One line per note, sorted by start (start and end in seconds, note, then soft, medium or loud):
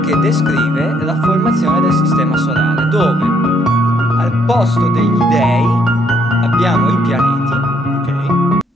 0.00 0.12 D#3 medium
0.00 0.57 F#3 medium
0.00 0.79 A#3 medium
0.00 1.01 C#4 medium
0.00 0.10 C#6 medium
0.13 0.78 D#3 loud
0.13 0.44 D#6 loud
0.46 0.56 F#6 medium
0.57 1.19 F6 medium
0.79 1.00 D#3 medium
1.01 1.88 D#3 medium
1.23 2.34 F#3 medium
1.23 1.43 D#6 medium
1.45 2.56 A#3 medium
1.45 1.65 D#6 medium
1.67 2.78 C#4 medium
1.67 1.87 C#6 medium
1.89 2.55 D#3 loud
1.89 2.09 D#6 medium
2.12 2.31 D#6 medium
2.34 2.53 F6 medium
2.56 2.77 D#3 medium
2.56 2.75 F#6 medium
2.78 3.66 D#3 medium
2.78 2.98 F6 medium
3.00 3.66 F#3 medium
3.00 3.19 D#6 loud
3.22 3.66 A#3 medium
3.22 3.41 C#6 medium
3.44 3.66 C#4 medium
3.44 3.64 D#6 medium
3.66 4.31 A#2 medium
3.66 3.97 C#6 loud
3.99 4.09 F6 medium
4.10 4.72 D#6 medium
4.32 4.53 A#2 medium
4.54 5.41 A#2 medium
4.76 5.87 F3 medium
4.76 4.96 C#6 medium
4.98 5.20 G#3 loud
4.98 5.18 C#6 medium
5.20 6.31 A#3 medium
5.20 5.40 G#5 medium
5.42 6.07 A#2 medium
5.42 5.62 A#5 medium
5.64 5.84 C#6 medium
5.87 6.06 F6 medium
6.09 6.30 A#2 medium
6.09 6.28 F#6 loud
6.31 7.19 A#2 medium
6.31 6.50 F6 medium
6.53 7.19 F3 medium
6.53 6.72 D#6 medium
6.75 6.96 G#3 medium
6.75 7.16 C#6 medium
6.97 7.19 A#3 medium
7.19 7.84 C#3 medium
7.19 7.50 D#6 loud
7.52 7.62 F6 medium
7.63 8.25 D#6 medium
7.85 8.06 C#3 medium
8.07 8.61 C#3 medium
8.29 8.61 F3 medium
8.29 8.49 C#6 medium
8.51 8.61 G#3 medium
8.51 8.61 C#6 medium